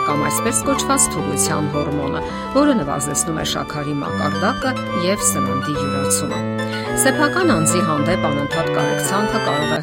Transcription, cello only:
0.09 A2
0.63 D2
1.18 G2
1.73 E2
2.30 C2
2.88 D2
4.05 G2
4.61 A2
5.18 G2
5.74 G2
6.30 A2
6.86 B2
7.42 A2
7.97 A2
8.51 D3
9.06 C3
9.60 A#2

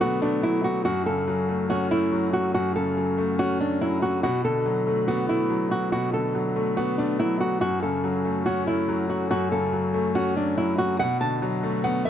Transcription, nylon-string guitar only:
0.01 F#4
0.22 D4
0.43 E4
0.64 F#4
0.85 F#4
1.06 A4
1.70 F#4
1.91 E4
2.33 F#4
2.54 F#4
2.76 A4
3.39 F#4
3.60 D4
3.81 E4
4.02 F#4
4.23 F#4
4.45 A4
5.08 F#4
5.29 E4
5.71 F#4
5.92 F#4
6.14 A4
6.77 F#4
6.98 D4
7.19 E4
7.40 F#4
7.61 F#4
7.83 A4
8.46 F#4
8.67 E4
9.10 F#4
9.31 F#4
9.52 A4
10.15 F#4
10.37 D4
10.58 E4
10.78 F#4
10.99 F#5
11.21 A5
11.84 F#5
12.05 E5

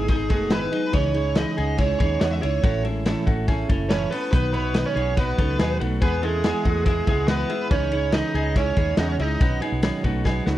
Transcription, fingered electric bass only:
Already playing: G#1
0.30 F#1
0.94 C#2
1.58 C#2
2.00 D#2
2.22 E2
2.44 C#2
2.64 A1
3.28 A1
3.70 F#1
4.33 B1
4.96 B1
5.38 C#2
5.60 D#2
5.81 B1
6.02 E2
6.65 E2
7.07 C#2
7.71 C#2
8.34 C#2
8.77 D#2
8.98 E2
9.19 C#2
9.41 B1
9.72 B1
10.04 B1
10.47 C#2

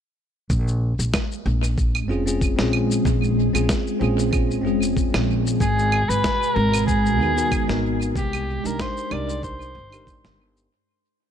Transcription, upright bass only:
0.50 A#1
0.99 A#1
1.46 A#1
2.09 F1
2.59 A#1
3.05 A#1
3.55 A#1
4.01 A#1
4.65 F1
5.14 A#1
5.60 G#1
6.09 G#1
6.56 G#1
7.19 D#2
7.69 G#1
8.15 C2
8.65 C2
9.11 C2
9.75 G1
10.24 G1

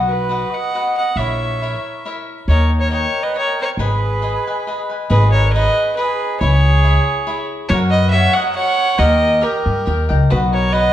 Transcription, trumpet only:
0.08 F#4
0.51 D#5
0.98 D#5
1.19 C#5
2.50 A#4
2.80 A#4
2.94 A#4
3.24 B4
3.40 A#4
3.61 A#4
3.80 G#4
5.09 G#4
5.33 A#4
5.55 B4
6.00 G#4
6.45 G#4
7.72 A#4
7.92 B4
8.14 C#5
8.35 D#5
8.56 C#5
8.99 A#4
9.42 G4
10.30 F#4
10.51 A#4
10.73 B4

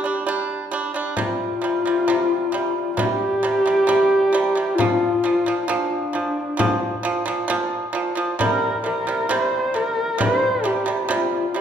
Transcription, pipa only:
0.04 G3 D4
0.27 G3 D4
0.71 G3 D4
0.94 G3 D4
1.17 C3 G3
1.62 C3 G3
1.85 C3 G3
2.08 C3 G3
2.52 C3 G3
2.97 C3 G3
3.43 C3 G3
3.66 C3 G3
3.87 C3 G3
4.33 C3 G3
4.55 C3 G3
4.78 A#2 F3
5.24 A#2 F3
5.46 A#2 F3
5.68 A#2 F3
6.13 A#2 F3
6.57 A#2 F3
7.03 A#2 F3
7.26 A#2 F3
7.48 A#2 F3
7.93 A#2 F3
8.15 A#2 F3
8.39 C3 G3
8.84 C3 G3
9.07 C3 G3
9.29 C3 G3
9.74 C3 G3
10.18 C3 G3
10.64 C3 G3
10.86 C3 G3
11.09 C3 G3
11.54 C3 G3

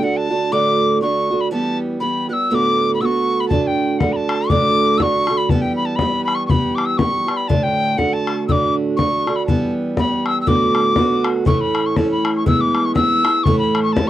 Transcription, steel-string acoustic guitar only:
0.01 D3 A3 D4 F#4
0.30 D3 A3 D4 F#4
0.52 D2 A2 D3 A3 D4 F#4
1.01 D3 A3 D4 F#4
1.30 D3 A3 D4 F#4
1.51 E3 G3 B3 G4
2.00 E3 G3 B3 G4
2.29 G3 B3 G4
2.50 D2 A2 D3 A3 B3 F#4
3.00 D3 A3 B3 F#4
3.50 D2 A2 D3 A3 D4
4.00 D3 A3 D4 F#4
4.50 D2 A2 D3 A3 D4 F#4
4.99 D3 A3 D4 F#4
5.29 D3 A3 D4 F#4
5.50 E3 G3 B3 G4
5.99 E3 G3 B3 G4
6.50 E3 G3 B3 G4
6.99 E3 G3 B3 G4
7.26 G3 B3 G4
7.49 D2 A2 D3 A3 D4
7.97 D3 A3 D4 F#4
8.49 D2 A2 D3 A3 D4 F#4
8.98 D3 A3 D4 F#4
9.26 D3 A3 D4 F#4
9.48 E3 G3 B3 G4
9.97 E3 G3 B3 G4
10.46 D2 A2 D3 A3 B3 F#4
10.96 D3 A3 B3 F#4
11.46 A2 E3 A3 C#4 E4
11.97 E3 A3 C#4 E4
12.46 E3 G#3 B3 E4
12.95 E3 G#3 B3 E4
13.25 G#3 B3 E4
13.46 A2 E3 A3 C#4 E4
13.96 E3 A3 C#4 E4

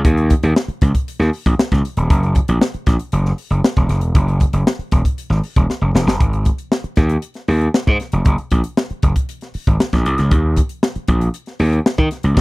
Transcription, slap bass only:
0.05 D#2
0.43 D#2
0.68 muted slap bass stroke
0.82 C#2
1.19 D#2
1.46 A#1
1.58 muted slap bass stroke
1.72 C#2
1.97 D#1
2.10 F#1
2.49 A#1
2.74 muted slap bass stroke
2.86 A#1
3.13 F#1
3.50 F#1
3.77 E1
3.89 F#1
4.02 E1
4.15 F#1
4.53 F#1
4.79 muted slap bass stroke
4.92 E1
5.30 G#1
5.56 E1
5.81 F#1
5.95 E1
6.07 F#1
6.21 G#1
6.84 muted slap bass stroke
6.97 D#2
7.48 D#2
7.87 G#2
8.13 F1
8.26 F#1
8.51 A#1
8.91 muted slap bass stroke
9.03 F#1
9.55 muted slap bass stroke
9.67 G#1
9.93 A#1
10.06 C2
10.19 C#2
10.31 D#2
10.96 muted slap bass stroke
11.08 A#1
11.60 D#2
11.98 D#3
12.24 C#2
12.37 D#2

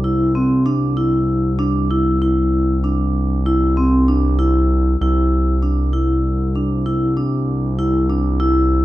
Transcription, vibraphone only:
0.04 E4
0.35 C4
0.66 D4
0.97 E4
1.59 D4
1.91 E4
2.22 E4
2.84 D4
3.46 E4
3.77 C4
4.08 D4
4.39 E4
5.02 E4
5.63 D4
5.93 E4
6.55 D4
6.86 E4
7.17 D4
7.79 E4
8.10 D4
8.40 E4

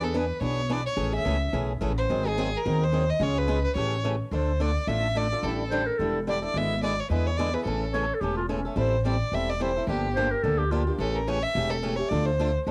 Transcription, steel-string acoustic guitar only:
0.02 B3 D4 G#4
0.14 E3 B3 D4 G#4
0.41 E3 B3 D4 G#4
0.69 E3 B3 D4 G#4
0.96 C#3 E3 A3 C#4 G#4
1.12 A3 C#4 G#4
1.25 C#3 E3 A3 C#4 G#4
1.53 C#3 E3 A3 C#4 G#4
1.81 C#3 E3 A3 C#4 G#4
2.10 D#3 F#3 C4 D#4 G#4
2.25 C4 D#4 G#4
2.38 D#3 F#3 C4 D#4 G#4
2.65 D#3 F#3 C4 D#4 G#4
2.92 D#3 F#3 C4 D#4 G#4
3.20 C#3 G#3 C#4 F4 G#4
3.36 C#4 F4 G#4
3.47 C#3 G#3 C#4 F4 G#4
3.76 C#3 E3 A3 C#4 G4
4.04 C#3 E3 A3 C#4 G4
4.32 D3 A3 D4 F4 A4
4.60 D3 A3 D4 F4 A4
4.88 D3 A3 D4 F4 A4
5.15 D3 A3 D4 F4 A4
5.32 D4 F4 A4
5.44 D3 G3 D4 E4 A4
5.71 D3 G3 D4 E4 A4
6.00 D3 G3 D4 E4 A4
6.27 D3 G3 D4 E4 A4
6.42 D4 E4 A4
6.55 D3 G#3 B3 E4 G#4
6.82 D3 G#3 B3 E4 G#4
7.10 D3 G#3 B3 E4 G#4
7.39 D3 G#3 B3 E4 G#4
7.54 B3 E4 G#4
7.66 C#3 E3 A3 C#4 A4
7.94 C#3 E3 A3 C#4 A4
8.22 C#3 E3 A3 C#4 A4
8.49 C#3 E3 A3 C#4 A4
8.65 A3 C#4 A4
8.76 E3 G3 C4 E4 A4
9.05 E3 G3 C4 E4 A4
9.33 E3 G3 C4 E4 A4
9.60 E3 G3 C4 E4 A4
9.76 C4 E4 A4
9.88 D3 F3 A#3 D4 G4
10.17 D3 F3 A#3 D4 G4
10.44 D3 F3 A#3 D4 G4
10.71 D3 F3 A#3 D4 G4
10.87 A#3 D4 G4
11.00 C#3 E3 A3 C#4 G4
11.28 C#3 E3 A3 C#4 G4
11.56 C#3 E3 A3 C#4 G4
11.82 C#3 E3 A3 C#4 G4
11.99 A3 C#4 G4
12.11 D3 A3 D4 F4 A4
12.39 D3 A3 D4 F4 A4
12.67 D3 A3 D4

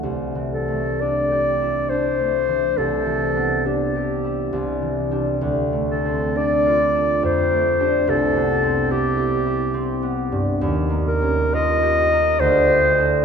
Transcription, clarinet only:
0.51 A4
1.01 D5
1.89 C5
2.78 A4
3.66 G4
5.89 A4
6.37 D5
7.24 C5
8.09 A4
8.91 G4
11.07 A#4
11.54 D#5
12.40 C5

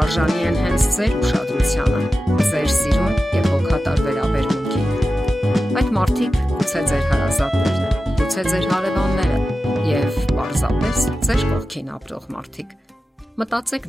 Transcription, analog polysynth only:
0.17 A3 C#4 E4 G#4
0.43 A3 C#4 E4 G#4
0.54 B3 D4 F#4 G#4
1.07 B3 D4 F#4 B4
1.48 B3 D4 F#4 G#4
1.86 B3 D4 F#4 G#4
2.27 B3 D4 F#4 B4
2.54 B3 D4 F#4 G#4
2.91 A3 C#4 E4 G#4
3.32 A3 C#4 E4 G#4
3.59 A3 C#4 E4 B4
3.97 A3 C#4 E4 G#4
4.38 A3 C#4 E4 B4
4.64 A3 C#4 E4 G#4
4.76 A3 D4 F#4 G#4
4.82 B3
5.43 B3 D4 F#4 G#4
5.69 B3 D4 F#4 B4
6.07 B3 D4 F#4 G#4
6.48 B3 D4 F#4 G#4
6.75 B3 D4 F#4 G#4
7.12 A3 C#4 E4 G#4
7.53 A3 C#4 E4 G#4
7.80 A3 C#4 E4 G#4
8.17 A3 C#4 E4 G#4
8.59 A3 C#4 E4 G#4
8.85 A3 C#4 E4 G#4
8.97 B3 D4 F#4 G#4
9.64 B3 D4 F#4 B4
9.90 B3 D4 F#4 G#4
10.28 B3 D4 F#4 G#4
10.69 B3 D4 F#4 G#4
10.95 B3 D4 F#4 B4
11.33 A3 C#4 E4 G#4

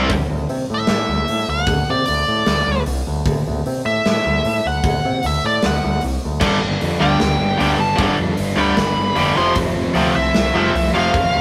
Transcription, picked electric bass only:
Already playing: C2
0.10 D2
0.30 D2
0.49 C3
0.70 A2
0.89 A2
1.09 D2
1.29 A2
1.48 D2
1.67 D2
1.90 C3
2.08 D2
2.28 A2
2.47 D2
2.67 D2
2.86 C2
3.07 D2
3.25 D2
3.48 D2
3.67 C3
3.85 A2
4.06 A2
4.26 D2
4.45 A2
4.66 D2
4.83 D2
5.05 C3
5.24 D2
5.44 A2
5.65 D2
5.84 D2
6.03 C2
6.25 D2
6.41 G1
6.63 G1
6.82 F2
7.00 D2
7.21 D2
7.40 G1
7.60 D2
7.78 G1
7.98 G1
8.19 F2
8.39 G1
8.57 D2
8.77 G1
8.96 G1
9.16 F1
9.37 F1
9.57 F1
9.76 F1
9.95 D2
10.15 C2
10.36 C2
10.55 F1
10.74 C2
10.95 F1
11.14 F1
11.35 D2

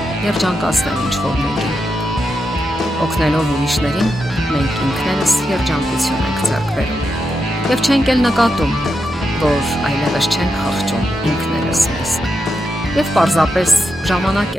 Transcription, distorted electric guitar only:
Already playing: E2
0.12 A2
0.73 G2
1.34 D3
1.57 A2
2.18 B2
2.54 E3
3.17 D3
3.77 A3
3.99 B2
4.37 E3
4.59 A2
4.97 D3
5.58 C3
6.20 G3
6.42 A2
6.80 D3
7.03 E2
7.41 A2
8.01 G2
8.62 D3
8.84 E2
9.22 A2
9.44 E2
9.83 A2
10.42 G2
11.03 A3
11.24 E3
11.84 E2
12.23 A2
12.84 G2
13.44 D3
13.67 E2
14.06 A2
14.27 A2

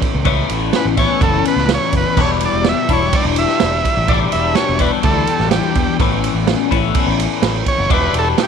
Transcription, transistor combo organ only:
0.76 B4
0.99 C#5
1.23 A4
1.48 B4
1.74 C#5
1.97 B4
2.21 C#5
2.45 D5
2.69 E5
2.93 C#5
3.15 D5
3.38 E5
4.09 D5
4.32 E5
4.55 C#5
4.81 B4
5.04 A4
5.52 G4
7.68 C#5
7.94 B4
8.19 A4
8.43 G4

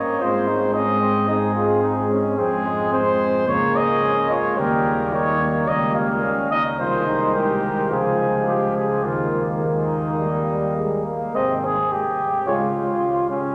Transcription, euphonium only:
0.20 G#3
0.75 G#3
1.29 G#3
2.38 G#3
2.93 G#3
3.47 G#3
4.57 G3
5.68 G3
6.79 D#3
7.91 F3
9.05 D#3
9.62 D#3
10.20 G3
10.77 G#3
11.07 A#3
11.35 C3
12.46 C#3

